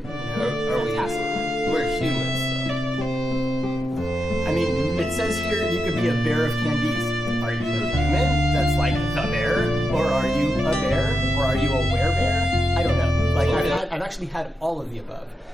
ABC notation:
X:1
M:6/8
L:1/16
Q:3/8=61
K:Dm
V:1 name="Violin"
d6 f6 | e4 d2 c4 z2 | c6 e6 | d8- d2 e2 |
f6 d6 | c4 d2 e4 e2 | f6 d6 |]
V:2 name="Nylon-string guitar"
D,2 A,2 D2 F2 A,2 F2 | C,2 C2 E2 G2 C2 G2 | F,,2 A,2 C2 F2 A,2 F2 | B,,2 B,2 D2 F2 B,2 F2 |
D,2 D2 F2 D2 A,2 F2 | C,2 E2 F G E2 C2 G2 | z2 C2 F2 C2 A,2 F2 |]
V:3 name="Fretless electric bass" clef=bass
z12 | z12 | z12 | z12 |
D,,4 D,,2 A,,,4 B,,,2 | C,,4 C,,2 G,,,4 G,,,2 | F,,,4 F,,,2 E,,,4 A,,,2 |]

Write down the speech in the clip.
You know, Are, are we? We're humans, though. I mean, mm-hmm. it says here you could be a bear of Candice. Are you a mm-hmm. human that's like the bear, or are you a bear, or are you a werebear? I don't know. Like I've had, I've actually had all of the above.